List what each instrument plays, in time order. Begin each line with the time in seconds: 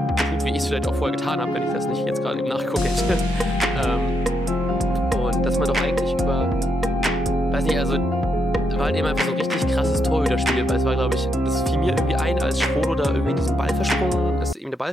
Already playing: grand piano C#3 F3 G#3, harp C#4 F4 C#5 F5 G5, swell
0.00 harp G4
0.09 808-style bass C#2
0.19 grand piano C#3, harp F4 F5, soft synth lead G#4, clap, closed hi-hat
0.40 grand piano C#4, closed hi-hat
0.52 808-style bass E2
0.62 grand piano C#3, closed hi-hat
0.67 808-style bass C#2
0.83 808-style bass C#2, soft synth lead C5, grand piano C#5, closed hi-hat
1.05 grand piano C#3, harp E4 E5, soft synth lead C#5
1.26 grand piano F3, harp F4 F5
1.47 grand piano C#3, soft synth lead G#4
1.69 grand piano G#3, harp G4 G5
1.90 grand piano C#3, harp C4 C5
2.11 harp C#4 C#5, grand piano F4
2.33 grand piano C#3, harp C4 C5
2.55 grand piano C#5
2.76 808-style bass F1, ambient pad F3 C4 G5 G#5, grand piano F3, harp F4 F5, closed hi-hat, crash, downlifter
2.97 808-style bass G1, grand piano G3, harp E4 E5, soft synth lead A#4
3.09 808-style bass F1
3.19 grand piano F3, harp F4 F5, closed hi-hat
3.40 grand piano G#3, harp G4 G5, cross-stick, closed hi-hat
3.52 808-style bass G1
3.61 grand piano F3, harp F4 F5, soft synth lead G#4, clap, closed hi-hat
3.83 808-style bass F1, grand piano C4, closed hi-hat
4.04 grand piano F3
4.26 grand piano F4, soft synth lead A#4, cross-stick, closed hi-hat
4.47 grand piano F3, harp E4 E5, soft synth lead C5, closed hi-hat
4.69 grand piano G3, harp F4 F5
4.80 808-style bass F1, closed hi-hat
4.90 grand piano F3, soft synth lead C5
5.02 808-style bass C2
5.11 808-style bass F1, grand piano G#3, harp G4 G5, cross-stick, closed hi-hat
5.33 grand piano F3, harp C4 C5, closed hi-hat
5.54 grand piano C4, harp C#4 C#5, closed hi-hat
5.65 closed hi-hat
5.75 grand piano F3, harp C4 C5, soft synth lead C#5, clap
5.97 grand piano F4, soft synth lead C5, cross-stick, closed hi-hat
6.19 808-style bass F1, grand piano F3, harp F4 F5, closed hi-hat
6.40 808-style bass F2, harp E4 E5, soft synth lead A#4
6.52 808-style bass F1
6.62 grand piano F3, harp F4 F5, closed hi-hat
6.83 grand piano G#3, harp G4 G5, cross-stick, closed hi-hat
7.04 808-style bass E1, grand piano F3, harp F4, soft synth lead G#4, clap, closed hi-hat
7.16 808-style bass F1
7.26 808-style bass F1, grand piano C4, closed hi-hat
7.48 grand piano F3
7.69 grand piano F4, soft synth lead A#4, cross-stick, closed hi-hat
7.90 grand piano F3, harp E4 E5, soft synth lead C5
8.02 808-style bass F2
8.12 harp F4 F5
8.23 808-style bass F1
8.33 grand piano F3, soft synth lead G#4
8.45 808-style bass E1
8.54 808-style bass F1, grand piano G#3, harp G4 G5, cross-stick
8.76 grand piano F3, harp C4 C5
8.87 808-style bass F2
8.97 grand piano C4, harp C#4 C#5
9.03 808-style bass F1
9.19 grand piano F3, harp C4 C5, clap
9.40 grand piano F4, cross-stick
9.52 clap
9.62 808-style bass C2, grand piano C3, ambient pad C3 C4 G4, harp C4 C5, closed hi-hat
9.83 808-style bass C#2, grand piano E3, harp E4 E5, soft synth lead G#4
9.95 808-style bass C2
10.05 grand piano C3, harp F4 F5, closed hi-hat
10.26 grand piano G3, harp G4 G5, cross-stick, closed hi-hat
10.37 808-style bass C#2
10.47 grand piano C3, harp F4, soft synth lead G4, clap, closed hi-hat
10.69 808-style bass C2, grand piano C4, closed hi-hat
10.91 grand piano C3
11.12 soft synth lead A#4, grand piano C5, cross-stick, closed hi-hat
11.33 grand piano C3, harp E4 E5, soft synth lead C5, closed hi-hat
11.55 harp F4 F5
11.66 808-style bass C2, closed hi-hat
11.76 grand piano C3, soft synth lead C5
11.87 808-style bass G2
11.97 808-style bass C2, grand piano G3, harp G4 G5, cross-stick, closed hi-hat
12.19 grand piano C3, harp C4 C5, closed hi-hat
12.40 grand piano C4, harp C#4 C#5, closed hi-hat
12.51 closed hi-hat
12.61 grand piano C3, harp C4 C5, soft synth lead C#5, clap
12.83 grand piano C5, soft synth lead C5, cross-stick, closed hi-hat
13.04 808-style bass C#2, grand piano C#3, ambient pad C#3 G#3 F4 G#4, harp C#4 C#5, closed hi-hat
13.25 808-style bass C#3, grand piano F3, harp E4 E5, soft synth lead A#4
13.37 808-style bass C#2
13.47 grand piano C#3, harp F4 F5, closed hi-hat
13.69 grand piano G#3, harp G4 G5, cross-stick, closed hi-hat
13.90 808-style bass C2, grand piano C#3, harp F4 F5, soft synth lead G#4, clap, closed hi-hat
14.02 808-style bass C#2
14.12 808-style bass C#2, grand piano C#4, closed hi-hat
14.33 grand piano C#3